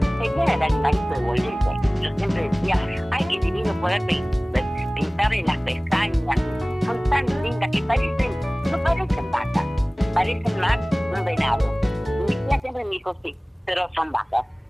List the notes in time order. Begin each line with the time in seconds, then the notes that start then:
0.00 B1 A3 C#4 D4 E4 A4 D5, kick, snare, closed hi-hat
0.06 F#4
0.25 C#5, closed hi-hat
0.36 C#2
0.45 A3 C#4 D4 F#4 A4, snare, closed hi-hat
0.49 B4
0.69 D#2 A4, kick, closed hi-hat
0.91 E2 G#3 B3 D4 E4 G#4, kick, snare, closed hi-hat
0.95 G#4
1.15 B1, closed hi-hat
1.19 F#4
1.37 G#3 B3 D4 E4 G#4, snare, closed hi-hat
1.61 G#1, kick, closed hi-hat
1.72 B1
1.82 G#1 G#3 B3 D4 E4 G#4, kick, snare
1.88 F#4
1.95 snare
2.17 A1, snare
2.29 G#3 B3 D4 E4 G4, snare
2.36 G#4
2.52 G#1, snare
2.63 snare
2.73 A1 A3 C4 E4 F#4, kick, snare, closed hi-hat
2.80 C#4
2.97 E2, closed hi-hat
3.19 A3 C#4 E4 F#4, snare, closed hi-hat
3.42 F#2, kick, closed hi-hat
3.54 C#2
3.64 E2 A3 C#4 E4 F#4, snare, closed hi-hat
3.86 A2 F#4, closed hi-hat
4.00 closed hi-hat
4.09 E1 A3 C#4 E4 F4, snare, closed hi-hat
4.17 F#4
4.33 D#1, kick, closed hi-hat
4.54 E1 B3 D4 E4 G#4, kick, snare, closed hi-hat
4.58 G#4
4.77 B1, closed hi-hat
4.99 E2 B3 D4 E4 G4, snare, closed hi-hat
5.06 G#4
5.24 B1, kick, closed hi-hat
5.44 B1 B3 D4 E4 G#4, snare, closed hi-hat
5.69 E2, closed hi-hat
5.90 A1 B3 D4 E4 B4, snare, closed hi-hat
6.14 A#1, kick, closed hi-hat
6.35 B1 B3 D#4 F#4 A4, kick, snare, closed hi-hat
6.59 F#1 F#4, closed hi-hat
6.81 B2 B3 D#4 F#4 G#4, snare, closed hi-hat
6.88 A4
7.05 F#1, kick, closed hi-hat
7.26 F#1 B3 D#4 F#4 G#4, snare, closed hi-hat
7.30 D#4
7.50 B2, closed hi-hat
7.73 D2 B3 D#4 F#4 A4, snare, closed hi-hat
7.96 D#2 C#5, kick, closed hi-hat
8.18 E1 B3 D4 E4 F#4 B4, kick, snare, closed hi-hat
8.25 G#4
8.31 closed hi-hat
8.41 B1 D5, closed hi-hat
8.63 E2 B3 D4 E4 G#4 C#5, snare, closed hi-hat
8.88 B1 B4, kick, closed hi-hat
9.08 B1 B3 D4 E4 F#4 B4, kick, snare, closed hi-hat
9.22 E2
9.33 D5, closed hi-hat
9.44 B1
9.53 D2 B3 D4 E4 G#4, snare, closed hi-hat
9.57 B4
9.78 G#1, kick, closed hi-hat
9.98 A1 A3 C#4 E4 G#4, kick, snare, closed hi-hat
10.13 closed hi-hat
10.23 E2, closed hi-hat
10.45 A2 A3 C#4 E4 F#4, snare, closed hi-hat
10.53 G#4
10.69 E5, kick, closed hi-hat
10.80 E2, snare
10.91 E2 A3 C#4 E4 G#4 C#5, snare, closed hi-hat
11.14 A2 F#5, closed hi-hat
11.36 G1 A3 C#4 E4 G#4 E5, snare, closed hi-hat
11.60 G#1 C#5, kick, closed hi-hat
11.82 A1 A3 C#4 E4 F#4 B4, kick, snare, closed hi-hat
11.95 closed hi-hat
12.05 C#2 A4, closed hi-hat
12.28 A2 A3 C#4 E4 F#4 B4, snare, closed hi-hat
12.50 C#2, kick, closed hi-hat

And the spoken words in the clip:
tenían el animalito de Walt Yo siempre decía, ay, qué divino poder pintarle las pestañas, son tan lindas que parecen, no parecen vacas, parecen más un venado. Y mi tía siempre me dijo, sí, pero son vacas.